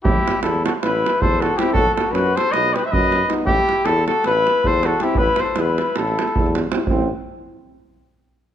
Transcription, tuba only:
\new Staff \with { instrumentName = "Tuba" } { \clef bass \time 9/8 \tempo 4. = 105 a,,8 r8 e,4 a,,4 e,4. | b,,8 r8 fis,4 b,,4 fis,4. | a,,8 r8 e,4 a,,4 e,4. | a,,8 r8 e,4 a,,4 e,4. |
a,,8 r1 | }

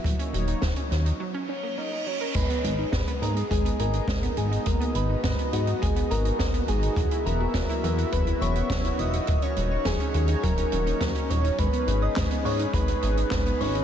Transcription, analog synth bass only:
\new Staff \with { instrumentName = "Analog synth bass" } { \clef bass \time 4/4 \key gis \minor \tempo 4 = 104 dis,,8 dis,,8 dis,,8 dis,8 r2 | gis,,8 gis,,8 gis,,8 gis,8 gis,,8 gis,,8 gis,,8 gis,,8 | gis,,8 gis,,8 gis,,8 gis,8 gis,,8 gis,,8 gis,,8 gis,,8 | e,,8 e,,8 e,,8 e,8 e,,8 e,,8 e,,8 e,,8 |
dis,,8 dis,,8 dis,,8 dis,8 dis,,8 dis,,8 dis,8 dis,,8 | gis,,8 gis,,8 gis,,8 gis,8 gis,,8 gis,,8 gis,,8 gis,,8 | }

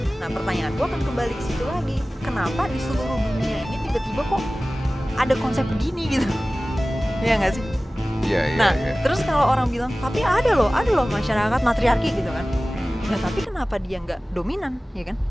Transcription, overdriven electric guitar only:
\new Staff \with { instrumentName = "Overdriven electric guitar" } { \clef bass \time 4/4 \key a \minor \tempo 4 = 125 r8 a,4 c4 a,8 d8 a,8 | r8 a,4 c4 a,8 d8 a,8 | r8 a,4 c4 a,8 a4 | r8 a,4 c4 a,8 d8 a,8 |
r8 a,4 c4 a,8 d8 a,8 | r8 a,4 c4 a,8 d8 a,8 | r8 a,4 c4 a,8 a4 | }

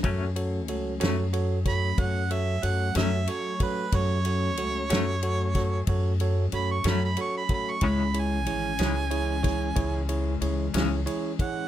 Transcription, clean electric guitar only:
\new Staff \with { instrumentName = "Clean electric guitar" } { \clef bass \time 12/8 \key fis \dorian \tempo 4. = 62 <fis, fis a cis'>8 r4 <fis, fis a cis'>8 r2 r8 <fis, fis a cis'>8 r4 | r4. <fis, fis a cis'>8 r2 r8 <fis, fis a cis'>8 r4 | <cis e gis cis'>8 r4 <cis e gis cis'>8 r2 r8 <cis e gis cis'>8 r4 | }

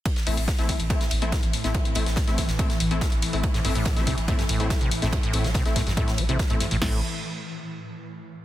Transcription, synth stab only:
\new Staff \with { instrumentName = "Synth stab" } { \time 4/4 \key a \minor \tempo 4 = 142 r8 <a c' e'>16 r8 <a c' e'>16 r8 <a c' e'>16 r8 <a c' e'>16 r8. <a c' e'>16~ | <a c' e'>8 <a c' e'>16 r8 <a c' e'>16 r8 <a c' e'>16 r8 <a c' e'>16 r8. <a c' e'>16~ | <a c' e'>8 <a c' e'>16 r8 <a c' e'>16 r8 <a c' e'>16 r8 <a c' e'>16 r8. <a c' e'>16~ | <a c' e'>8 <a c' e'>16 r8 <a c' e'>16 r8 <a c' e'>16 r8 <a c' e'>16 r16 <a c' e'>16 r8 |
<a c' e'>8 r2. r8 | }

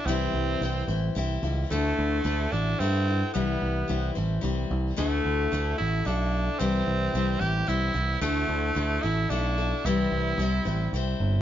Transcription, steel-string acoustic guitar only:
\new Staff \with { instrumentName = "Steel-string acoustic guitar" } { \time 3/4 \key c \lydian \tempo 4 = 110 <c e g c' e' c''>4 <g c' e' c''>8 <g c' e' c''>8 <g c' e' c''>8 <g c' e' c''>8 | <d a e' fis' a'>4 <a e' fis' a'>8 <e' fis' a'>8 <a e' fis' a'>8 <e' fis' a'>8 | <c e g e'>4 <g c' e' c''>8 <g c' e' c''>8 <g c' e' c''>4 | <d a e' fis' a'>4 <a e' fis' a'>4 <a e' fis' a'>4 |
<c e g c' e' c''>4 <g c' e' c''>8 <g c' e' c''>8 <g c' e' c''>8 <g c' c''>8 | <d a e' fis' a'>4 <a e' fis' a'>8 <e' fis' a'>8 <a e' fis' a'>8 <e' fis' a'>8 | <c e g c' e' c''>4 <g c' e' c''>8 <g c' e' c''>8 <g c' e' c''>4 | }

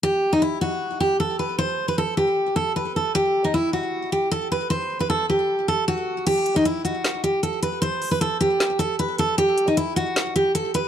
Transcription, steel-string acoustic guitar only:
\new Staff \with { instrumentName = "Steel-string acoustic guitar" } { \time 4/4 \key g \major \tempo 4 = 154 g'8. dis'16 e'8 fis'4 g'8 a'8 b'8 | c''8. b'16 a'8 g'4 a'8 b'8 a'8 | g'8. dis'16 e'8 fis'4 g'8 a'8 b'8 | c''8. b'16 a'8 g'4 a'8 fis'4 |
g'8. dis'16 e'8 fis'4 g'8 a'8 b'8 | c''8. b'16 a'8 g'4 a'8 b'8 a'8 | g'8. dis'16 e'8 fis'4 g'8 a'8 b'8 | }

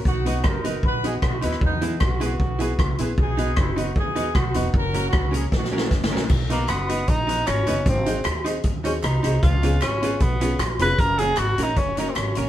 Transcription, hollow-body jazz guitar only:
\new Staff \with { instrumentName = "Hollow-body jazz guitar" } { \time 4/4 \key b \major \tempo 4 = 154 r8 <dis' fis' b'>8 r8 <dis' fis' b'>8 r8 <dis' fis' b'>8 r8 <dis' fis' b'>8 | r8 <e' gis' b'>8 r8 <e' gis' b'>8 r8 <e' gis' b'>8 r8 <e' gis' b'>8 | r8 <dis' fis' b'>8 r8 <dis' fis' b'>8 r8 <dis' fis' b'>8 r8 <dis' fis' b'>8 | r8 <cis' fis' ais'>8 r8 <cis' fis' ais'>8 r8 <cis' fis' ais'>8 r8 <cis' fis' ais'>8 |
r8 <dis' fis' b'>8 r8 <dis' fis' b'>8 r8 <dis' fis' b'>8 r8 <dis' fis' b'>8 | r8 <dis' fis' bis'>8 r8 <dis' fis' bis'>8 r8 <dis' fis' bis'>8 r8 <dis' fis' bis'>8 | r8 <cis' eis' b'>8 r8 <cis' eis' b'>8 r8 <cis' eis' b'>8 r8 <cis' eis' b'>8 | r8 <cis' fis' ais'>8 r8 <cis' fis' ais'>8 r8 <cis' fis' ais'>8 r8 <cis' fis' ais'>8 | }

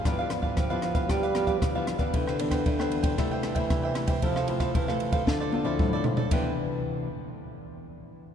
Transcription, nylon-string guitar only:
\new Staff \with { instrumentName = "Nylon-string guitar" } { \time 4/4 \key c \major \tempo 4 = 115 << { <f b e'>8 <f b e'>8 r16 <f b e'>8 <f b e'>8. <f b e'>8 r16 <f b e'>8 <e b d'>16~ | <e b d'>8 <e b d'>8 r16 <e b d'>8. <g a e'>8. <g a e'>8. <g a e'>16 r16 | <f a e'>16 r16 <f a e'>8 r16 <a e'>8. <f c' e'>8 r16 <f c' e'>8. <f c' e'>16 r16 | <c e b d'>8 r2. r8 | } \\ { g,4 d4 g,4 d4 | c4 g,4 c4 c4 | c4 c4 d4 a,4 | r1 | } >> }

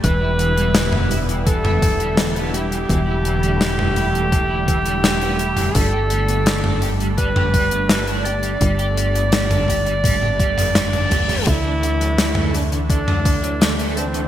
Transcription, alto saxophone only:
\new Staff \with { instrumentName = "Alto saxophone" } { \time 4/4 \key g \major \tempo 4 = 84 b'2 a'4. g'8~ | g'1 | a'2 b'4. d''8~ | d''1 |
e'2 d'4. c'8 | }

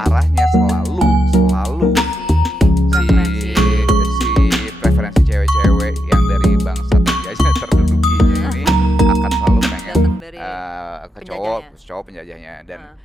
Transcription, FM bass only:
\new Staff \with { instrumentName = "FM bass" } { \clef bass \time 4/4 \key ees \minor \tempo 4 = 94 ees,4. des,4.~ des,16 r16 ees,16 r16 | des,4. ces,4.~ ces,16 r16 des,16 r16 | des,4. ces,4.~ ces,16 r16 des,16 r16 | ees,4. des,4.~ des,16 r16 ees,16 r16 | }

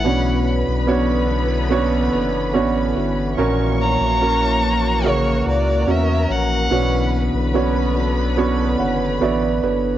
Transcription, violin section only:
\new Staff \with { instrumentName = "Violin section" } { \time 4/4 \key b \minor \tempo 4 = 72 <b' b''>1 | <cis'' cis'''>2~ <cis'' cis'''>8 <ais' ais''>4. | <b' b''>1 | }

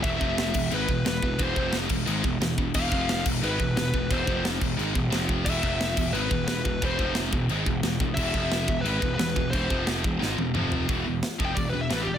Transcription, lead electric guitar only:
\new Staff \with { instrumentName = "Lead electric guitar" } { \time 4/4 \tempo 4 = 177 e''2 b'4 b'4 | c''4 r2. | f''4. r8 b'4 b'4 | c''4 r2. |
e''2 b'4 b'4 | c''4 r2. | e''2 b'4 b'4 | c''4 r2. |
r4 \tuplet 3/2 { r4 g''8 d''8 b'8 e''8 b'8 g'8 d''8 } | }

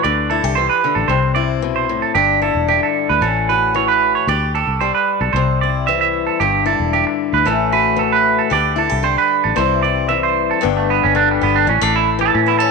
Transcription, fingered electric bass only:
\new Staff \with { instrumentName = "Fingered electric bass" } { \clef bass \time 4/4 \key g \major \tempo 4 = 113 d,8. c,8 r8 a,,16 c,2 | g,,8. e,,8 r8 d,16 a,,2 | d,8. c,8 r8 b,,16 c,2 | g,,8. e,,8 r8 d,16 a,,2 |
d,8. c,8 r8 a,,16 c,2 | g,,8. g,,8. g,,8 a,,16 a,,4 a,8. | }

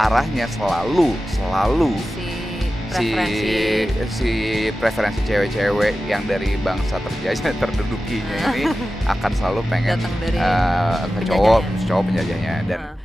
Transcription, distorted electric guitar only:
\new Staff \with { instrumentName = "Distorted electric guitar" } { \time 4/4 \key a \major \tempo 4 = 94 <a, e a cis' e' a'>8 <a, e a cis' e' a'>8 <a, e a cis' e' a'>8 <a, e a cis' e' a'>8 <a, e a cis' e' a'>8 <a, e a cis' e' a'>8 <a, e a cis' e' a'>8 <a, e a cis' e' a'>8 | <a, e a cis' e' a'>8 <a, e a cis' e' a'>8 <a, e a cis' e' a'>8 <a, e a cis' e' a'>8 <a, e a cis' e' a'>8 <a, e a cis' e' a'>8 <a, e a cis' e' a'>8 <a, e a cis' e' a'>8 | <d a d' fis' a'>8 <d a d' fis' a'>8 <d a d' fis' a'>8 <d a d' fis' a'>8 <d a d' fis' a'>8 <d a d' fis' a'>8 <d a d' fis' a'>8 <d a d' fis' a'>8 | <e gis b e'>8 <e gis b e'>8 <e gis b e'>8 <e gis b e'>8 <e gis b e'>8 <e gis b e'>8 <e gis b e'>8 <e gis b e'>8 |
<a, e>8 <a, e>8 <a, fis>8 <a, fis>8 <a, fis>8 <a, fis>8 <a, e>8 <a, e>8 | }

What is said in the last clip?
Arahnya selalu selalu si si preferensi si preferensi cewek-cewek yang dari bangsa terjajah terdudukinya ini akan selalu pengen dari eh, ke cowok cowok penjajahnya dan Ah.